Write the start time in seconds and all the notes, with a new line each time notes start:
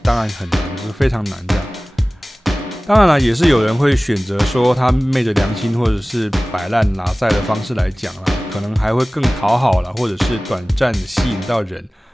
0.05 kick, closed hi-hat, crash
0.17 closed hi-hat
0.29 open hi-hat
0.41 closed hi-hat
0.53 kick, snare, clap, closed hi-hat
0.65 closed hi-hat
0.77 open hi-hat
0.90 closed hi-hat
1.02 kick, closed hi-hat
1.14 closed hi-hat
1.26 open hi-hat
1.38 closed hi-hat
1.50 kick, snare, clap, closed hi-hat
1.62 closed hi-hat
1.74 open hi-hat
1.86 closed hi-hat
1.99 kick, closed hi-hat
2.11 closed hi-hat
2.23 open hi-hat
2.35 closed hi-hat
2.47 kick, snare, clap, closed hi-hat
2.59 closed hi-hat
2.71 open hi-hat
2.83 closed hi-hat
2.95 kick, closed hi-hat
3.08 closed hi-hat
3.20 kick, open hi-hat
3.32 closed hi-hat
3.44 kick, snare, clap, closed hi-hat
3.56 snare, closed hi-hat
3.68 open hi-hat
3.80 closed hi-hat
3.92 kick, closed hi-hat
4.04 closed hi-hat
4.16 open hi-hat
4.28 closed hi-hat
4.40 kick, snare, clap, closed hi-hat
4.53 closed hi-hat
4.65 open hi-hat
4.77 closed hi-hat
4.89 kick, closed hi-hat
5.01 closed hi-hat
5.13 open hi-hat
5.25 closed hi-hat
5.37 kick, snare, clap, closed hi-hat
5.49 closed hi-hat
5.61 open hi-hat
5.74 closed hi-hat
5.86 kick, closed hi-hat
5.98 closed hi-hat
6.10 open hi-hat
6.22 closed hi-hat
6.34 kick, snare, clap, closed hi-hat
6.46 closed hi-hat
6.58 open hi-hat
6.70 closed hi-hat
6.82 kick, closed hi-hat
6.95 closed hi-hat
7.07 kick, open hi-hat
7.19 closed hi-hat
7.31 kick, snare, clap, closed hi-hat
7.43 snare, closed hi-hat
7.55 open hi-hat
7.67 closed hi-hat
7.79 kick, closed hi-hat
7.91 closed hi-hat
8.03 open hi-hat
8.15 closed hi-hat
8.27 kick, snare, clap, closed hi-hat
8.40 closed hi-hat
8.52 open hi-hat
8.64 closed hi-hat
8.76 kick, closed hi-hat
8.88 closed hi-hat
9.00 open hi-hat
9.12 closed hi-hat
9.24 kick, snare, clap, closed hi-hat
9.36 closed hi-hat
9.48 open hi-hat
9.61 closed hi-hat
9.73 kick, closed hi-hat
9.85 closed hi-hat
9.97 open hi-hat
10.09 closed hi-hat
10.21 kick, snare, clap, closed hi-hat
10.33 closed hi-hat
10.45 open hi-hat
10.57 closed hi-hat
10.69 kick, closed hi-hat
10.82 closed hi-hat
10.94 kick, open hi-hat
11.06 closed hi-hat
11.18 kick, snare, clap, closed hi-hat
11.30 snare, closed hi-hat
11.42 open hi-hat
11.54 closed hi-hat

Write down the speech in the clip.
当然很难，就是非常难这样。当然了，也是有人会选择说他昧着良心，或者是摆烂拿赛的方式来讲啦，可能还会更讨好了，或者是短暂吸引到人。